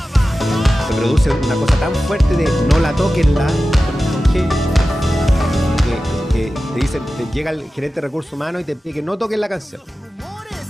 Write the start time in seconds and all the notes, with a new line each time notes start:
0.15 A1 E5, kick, closed hi-hat
0.28 closed hi-hat
0.40 A2 C#4 G#4 B4, open hi-hat
0.54 closed hi-hat
0.66 A1, kick, clap, closed hi-hat
0.79 C#4 G#4 B4, closed hi-hat
0.92 A2 C#5, open hi-hat
1.17 A1 B4, kick, closed hi-hat
1.30 C#4 G#4 B4, clap, closed hi-hat
1.43 A2, open hi-hat
1.69 A1 B4, kick, clap, closed hi-hat
1.81 C#4 G#4 B4
1.94 D2 E4 F#4 C#5, open hi-hat
2.08 closed hi-hat
2.20 D2 D3 F#3 A3 C#4 E4 D5, kick, closed hi-hat
2.33 closed hi-hat
2.45 A1 E4 F#4 B4 C#5, open hi-hat
2.59 D3 F#3 A3 C#4 E4, closed hi-hat
2.71 D2, kick, clap, closed hi-hat
2.84 E4 F#4 D5, closed hi-hat
2.97 A1 D3 F#3 A3 E4, open hi-hat
3.23 D2 A4, kick, closed hi-hat
3.36 D3 F#3 A3 E4 F#4 D5, closed hi-hat
3.48 A1 G#4 A5, open hi-hat
3.74 D2 C#5 F#5, kick, clap, closed hi-hat
3.86 D3 F#3 A3 E4 F#4 C#5
3.94 F#5
3.99 A1 E5, open hi-hat
4.13 closed hi-hat
4.25 E2 D3 F#3 G#3 B3 E4 G#4 F#5 E6, kick, closed hi-hat
4.39 closed hi-hat
4.50 E1 F#4 G#4 D5, open hi-hat
4.64 D3 F#3 G#3 B3 E4, closed hi-hat
4.76 E2, kick, clap, closed hi-hat
4.90 F#4 G#4 D5, closed hi-hat
5.02 E1 D3 F#3 G#3 B3 E4 E5, open hi-hat
5.28 E2 C#5, kick, closed hi-hat
5.40 D3 F#3 G#3 B3 D4 F#4 G#4 D5, clap, closed hi-hat
5.53 E1, open hi-hat
5.79 E2 B4, kick, clap, closed hi-hat
5.91 D3 F#3 G#3 B3 E4 F#4 G#4 D5
6.04 E1, open hi-hat
6.18 closed hi-hat
6.30 C2 D3 G3 A3 C4 E4 A4 E5, kick, closed hi-hat
6.43 closed hi-hat
6.56 C3 E4 A4 D5, open hi-hat
6.68 D3 G3 A3 C4 E4, closed hi-hat
6.82 C2, kick, clap, closed hi-hat
6.94 E4 A4 D5, closed hi-hat
7.06 C3 D3 G3 A3 C4 E4, open hi-hat
7.33 C2, kick, closed hi-hat
7.46 D3 G3 A3 C4 D4 E4 A4 C5, closed hi-hat
7.58 C3, open hi-hat
7.71 D3 G3 A3 C4 G4
7.84 C2, kick, clap, closed hi-hat
7.97 D3 G3 A3 C4 E4 A4 C5
8.10 C3 D3 G3 A3 C4 E4, open hi-hat
8.23 closed hi-hat